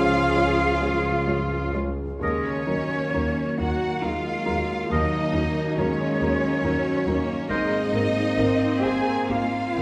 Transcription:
0.00 1.98 C#2 medium
0.00 2.25 C#2 medium
0.00 2.27 C#3 medium
0.00 0.21 F3 medium
0.00 1.84 F3 loud
0.00 0.32 G#3 soft
0.00 1.75 G#3 medium
0.00 1.85 C#4 loud
0.00 3.80 C#4 soft
0.00 0.31 F4 soft
0.00 0.35 F4 medium
0.00 1.71 F4 medium
0.00 0.80 G#4 medium
0.00 1.75 G#4 medium
0.00 1.85 G#4 medium
0.00 0.32 C#5 soft
0.00 1.72 F5 medium
0.00 1.75 F5 medium
0.00 1.85 F5 medium
0.36 0.78 G#3 soft
0.36 1.27 F4 soft
0.36 0.78 F4 soft
0.36 0.78 C#5 soft
0.81 1.24 G#3 soft
0.81 1.24 F4 soft
0.81 2.25 G#4 medium
0.81 1.24 C#5 soft
1.26 1.70 G#3 soft
1.26 1.70 F4 soft
1.26 2.26 F4 soft
1.26 1.71 C#5 soft
1.74 2.18 G#3 soft
1.74 2.26 G#3 soft
1.74 2.18 F4 soft
1.74 2.18 C#5 soft
2.19 2.65 D#2 soft
2.19 4.92 D#3 soft
2.19 7.46 F#3 medium
2.19 2.65 G#3 medium
2.19 7.46 A#3 medium
2.19 3.55 C#4 medium
2.19 2.57 A#4 medium
2.19 3.54 C#5 medium
2.19 3.60 C#5 medium
2.19 2.58 D#5 medium
2.24 2.32 D#2 medium
2.67 2.77 D#2 medium
2.67 3.09 F#3 soft
2.67 4.04 A#3 medium
2.67 3.09 D#4 soft
2.67 5.36 D#4 soft
2.67 3.09 A#4 soft
3.13 3.23 D#2 medium
3.13 3.54 F#3 soft
3.13 7.03 F#3 soft
3.13 3.54 D#4 soft
3.13 3.55 A#4 soft
3.58 3.68 D#2 medium
3.58 3.99 F#3 soft
3.58 3.99 D#4 soft
3.58 4.03 F#4 medium
3.58 3.99 A#4 soft
3.58 6.22 A#4 soft
3.58 4.06 F#5 medium
3.58 4.03 F#5 medium
3.58 4.04 F#5 medium
4.02 4.12 D#2 medium
4.02 4.43 F#3 soft
4.02 4.92 G#3 medium
4.02 4.43 D#4 soft
4.02 4.91 F4 medium
4.02 4.43 A#4 soft
4.02 4.91 F5 medium
4.02 4.92 F5 medium
4.02 4.91 F5 medium
4.46 4.57 D#2 soft
4.46 4.86 F#3 soft
4.46 7.09 A#3 soft
4.46 4.86 D#4 soft
4.46 4.86 A#4 soft
4.90 5.33 D#2 medium
4.90 5.00 D#2 medium
4.90 7.55 D#3 medium
4.90 5.34 F#3 medium
4.90 5.76 D#4 medium
4.90 5.24 A#4 medium
4.90 5.76 D#5 medium
4.90 5.24 D#5 medium
4.90 5.80 D#5 medium
4.90 5.79 D#5 medium
5.34 5.43 D#2 medium
5.34 5.74 F#3 soft
5.34 5.78 A#3 medium
5.34 5.74 D#4 soft
5.34 8.38 D#4 soft
5.34 5.74 A#4 soft
5.78 5.86 D#2 medium
5.78 6.17 F#3 soft
5.78 6.65 G#3 medium
5.78 7.50 C#4 medium
5.78 6.17 D#4 soft
5.78 6.65 F#4 soft
5.78 6.18 A#4 soft
5.78 7.47 C#5 medium
5.78 7.21 C#5 medium
5.78 7.47 C#5 medium
6.21 6.29 D#2 medium
6.21 6.61 F#3 soft
6.21 6.61 D#4 soft
6.21 6.61 A#4 soft
6.21 8.83 A#4 medium
6.63 6.71 D#2 medium
6.63 7.07 F#3 medium
6.63 7.03 F#3 soft
6.63 7.03 D#4 soft
6.63 7.54 F#4 soft
6.63 7.03 A#4 soft
7.07 7.15 D#2 medium
7.07 7.46 F#3 soft
7.07 7.50 A#3 medium
7.07 9.82 A#3 medium
7.07 7.46 D#4 soft
7.07 7.46 A#4 soft
7.49 7.59 G#1 medium
7.49 7.92 G#2 medium
7.49 9.82 G#2 medium
7.49 8.38 G#3 medium
7.49 9.82 A#3 medium
7.49 9.82 C4 medium
7.49 8.80 D#4 medium
7.49 7.82 A#4 medium
7.49 7.82 C5 medium
7.49 8.83 D#5 medium
7.49 8.80 D#5 medium
7.49 8.85 D#5 medium
7.93 8.01 G#1 medium
7.93 8.34 A#3 soft
7.93 8.34 C4 soft
7.93 9.82 C4 soft
7.93 8.34 A#4 medium
8.38 8.46 G#1 medium
8.38 8.79 A#3 soft
8.38 8.79 C4 soft
8.38 9.28 C4 medium
8.38 9.28 D#4 soft
8.38 8.79 A#4 soft
8.83 8.92 G#1 medium
8.83 9.25 A#3 soft
8.83 9.25 C4 soft
8.83 9.29 G#4 medium
8.83 9.25 A#4 soft
8.83 9.28 G#5 medium
8.83 9.29 G#5 medium
9.29 9.38 G#1 medium
9.29 9.75 A#3 medium
9.29 9.72 A#3 soft
9.29 9.72 C4 soft
9.29 9.82 D#4 soft
9.29 9.82 F4 medium
9.29 9.72 A#4 soft
9.29 9.82 F5 medium
9.75 9.82 G#1 soft
9.75 9.82 D#3 soft
9.75 9.82 A#3 soft
9.75 9.82 C4 medium
9.75 9.82 C4 soft
9.75 9.82 A#4 soft

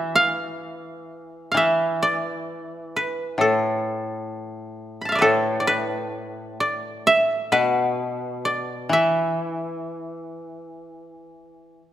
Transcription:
0.00 1.53 E3 soft
0.00 0.84 D5 medium
0.00 0.21 E5 medium
0.15 1.51 F5 medium
1.52 4.31 E3 soft
1.52 1.63 F5 medium
1.57 3.06 E5 medium
2.03 3.63 D5 medium
2.96 4.74 B4 medium
3.38 5.20 A2 soft
3.38 5.21 A4 medium
5.01 6.31 A5 soft
5.01 6.19 B5 soft
5.09 6.61 E5 soft
5.09 6.53 F5 soft
5.15 5.67 B4 soft
5.15 5.60 D5 soft
5.21 7.52 A2 soft
5.21 7.12 A4 medium
5.60 6.60 D5 soft
5.67 7.45 B4 medium
6.60 8.20 D5 medium
7.07 8.56 E5 medium
7.52 8.91 B2 medium
7.52 9.30 B4 medium
8.45 10.05 D5 medium
8.89 11.80 E3 medium
8.89 11.77 E5 medium

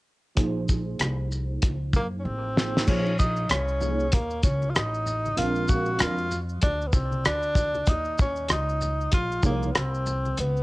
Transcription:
0.35 0.97 A#1 medium
0.35 2.51 F3 medium
0.35 2.52 A#3 medium
0.35 2.52 D#4 medium
0.35 2.52 G#4 medium
0.35 2.52 C5 medium
0.35 kick medium
0.35 closed hi-hat medium
0.69 kick medium
0.69 shaker soft
0.99 1.60 C2 medium
0.99 cross-stick medium
0.99 closed hi-hat medium
1.32 shaker soft
1.62 1.92 C#2 medium
1.62 kick medium
1.62 closed hi-hat medium
1.93 2.23 F#2 medium
1.93 2.07 A#3 medium
1.93 kick medium
1.93 shaker soft
2.19 2.26 C#4 medium
2.25 2.84 A1 medium
2.25 2.89 C4 loud
2.56 2.85 F3 medium
2.56 2.85 A#3 soft
2.56 2.86 D#4 soft
2.56 2.86 G#4 soft
2.56 2.87 C5 medium
2.56 snare medium
2.77 snare medium
2.87 3.47 A#1 loud
2.87 3.11 F3 medium
2.87 3.11 A#3 medium
2.87 3.18 C#4 loud
2.87 3.11 D#4 medium
2.87 3.11 G#4 medium
2.87 3.12 C5 medium
2.87 kick medium
2.87 crash medium
2.87 maracas medium
3.06 maracas soft
3.18 3.52 D#4 loud
3.18 kick medium
3.18 maracas soft
3.18 shaker soft
3.36 maracas soft
3.49 4.10 C2 medium
3.49 4.15 C#4 loud
3.49 cross-stick medium
3.49 closed hi-hat medium
3.49 high conga soft
3.49 low conga medium
3.49 maracas medium
3.68 maracas soft
3.81 4.05 F3 medium
3.81 4.05 A#3 medium
3.81 4.05 D#4 medium
3.81 4.06 G#4 medium
3.81 4.06 C#5 medium
3.81 low conga medium
3.81 maracas soft
3.81 shaker soft
4.00 maracas soft
4.12 4.43 D#2 medium
4.12 4.43 A#3 loud
4.12 kick medium
4.12 closed hi-hat medium
4.12 maracas medium
4.30 maracas soft
4.43 4.73 C#2 medium
4.43 4.71 C#4 medium
4.43 kick medium
4.43 closed hi-hat medium
4.43 shaker medium
4.43 maracas soft
4.62 high conga medium
4.62 maracas soft
4.70 4.77 F4 medium
4.75 5.35 A1 medium
4.75 5.40 D#4 loud
4.75 cross-stick loud
4.75 closed hi-hat medium
4.75 maracas medium
4.94 maracas soft
5.06 low conga medium
5.06 maracas soft
5.06 shaker soft
5.25 high conga medium
5.25 maracas soft
5.36 6.02 A#1 medium
5.36 6.26 G#3 medium
5.36 6.26 C4 medium
5.36 6.26 D4 medium
5.36 5.71 F4 loud
5.36 6.27 A#4 medium
5.36 6.26 F5 medium
5.36 closed hi-hat medium
5.36 maracas medium
5.56 maracas soft
5.67 6.03 F#4 loud
5.67 kick medium
5.67 maracas soft
5.67 shaker medium
5.86 maracas soft
5.99 6.60 F2 medium
5.99 6.37 F4 loud
5.99 cross-stick medium
5.99 closed hi-hat medium
5.99 high conga soft
5.99 low conga medium
5.99 maracas medium
6.18 maracas soft
6.31 low conga medium
6.31 maracas soft
6.31 shaker soft
6.49 maracas soft
6.61 6.92 D2 medium
6.61 6.88 D4 loud
6.61 kick medium
6.61 closed hi-hat medium
6.61 maracas medium
6.81 maracas soft
6.87 6.95 B3 medium
6.93 7.23 C2 medium
6.93 7.25 C4 medium
6.93 kick medium
6.93 shaker medium
6.93 maracas soft
7.12 high conga medium
7.12 maracas soft
7.25 7.85 D2 medium
7.25 7.91 D4 loud
7.25 cross-stick loud
7.25 closed hi-hat medium
7.25 maracas medium
7.43 maracas soft
7.55 kick medium
7.55 low conga medium
7.55 maracas soft
7.55 shaker medium
7.74 high conga medium
7.74 maracas soft
7.86 8.47 D#2 loud
7.86 8.20 D#4 loud
7.86 kick medium
7.86 closed hi-hat medium
7.86 maracas medium
8.05 maracas soft
8.18 8.49 C#4 medium
8.18 kick medium
8.18 maracas soft
8.18 shaker medium
8.36 maracas soft
8.48 9.10 C#2 medium
8.48 9.10 D#4 loud
8.48 cross-stick medium
8.48 closed hi-hat medium
8.48 high conga soft
8.48 low conga medium
8.48 maracas medium
8.69 maracas soft
8.81 low conga medium
8.81 shaker soft
8.81 maracas soft
9.01 maracas soft
9.12 9.42 A#1 medium
9.12 9.42 F4 loud
9.12 kick medium
9.12 closed hi-hat medium
9.12 maracas medium
9.32 maracas soft
9.43 9.73 C2 medium
9.43 9.67 F3 medium
9.43 9.68 A#3 medium
9.43 9.73 A#3 medium
9.43 9.68 D#4 medium
9.43 9.68 G#4 medium
9.43 9.68 C#5 medium
9.43 kick medium
9.43 shaker medium
9.43 maracas soft
9.63 high conga medium
9.63 maracas soft
9.71 9.78 B3 medium
9.71 closed hi-hat medium
9.76 10.35 C2 medium
9.76 10.38 C4 loud
9.76 cross-stick loud
9.76 maracas medium
9.95 maracas soft
10.06 low conga medium
10.06 maracas soft
10.06 shaker soft
10.25 high conga medium
10.25 maracas soft
10.37 10.62 C#2 medium
10.37 10.62 B3 loud
10.37 closed hi-hat medium
10.37 maracas medium
10.57 maracas soft

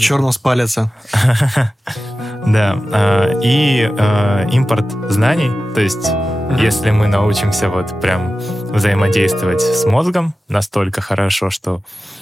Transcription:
1.95 2.99 B2 soft
2.19 3.28 B3 soft
2.42 2.99 F#3 soft
2.64 3.77 D#4 soft
2.87 4.05 A#4 soft
3.09 4.00 B2 soft
3.29 4.23 B3 soft
3.53 4.04 G#3 soft
3.78 4.67 D#4 soft
4.01 6.07 B2 soft
4.01 5.74 A4 medium
4.24 8.14 B3 soft
4.45 6.48 F#3 soft
4.68 5.11 D#4 soft
4.91 5.35 F#4 soft
5.02 8.02 B4 soft
5.12 5.58 D#4 soft
5.36 5.81 F#4 soft
5.36 6.07 C#5 soft
5.59 6.69 D#4 soft
5.83 7.14 F#4 soft
6.04 8.05 E2 soft
6.04 8.05 E5 medium
6.27 8.02 B2 soft
6.49 8.47 F#3 soft
6.71 8.67 D#4 soft
6.94 7.35 G#4 soft
7.05 9.30 D#5 medium
7.15 7.57 F#4 soft
7.36 7.78 G#4 soft
7.36 9.90 F#5 medium
7.58 9.10 F#4 soft
7.79 8.05 G#4 soft
8.03 9.90 B2 soft
8.03 9.90 B4 medium
8.25 9.90 B3 soft
8.48 9.90 F#3 soft
8.69 9.90 D#4 soft
8.89 9.30 A#4 soft
8.99 9.90 C#5 medium
9.11 9.52 F#4 soft
9.31 9.73 A#4 soft
9.31 9.90 D#5 medium
9.53 9.90 F#4 soft
9.74 9.90 A#4 soft

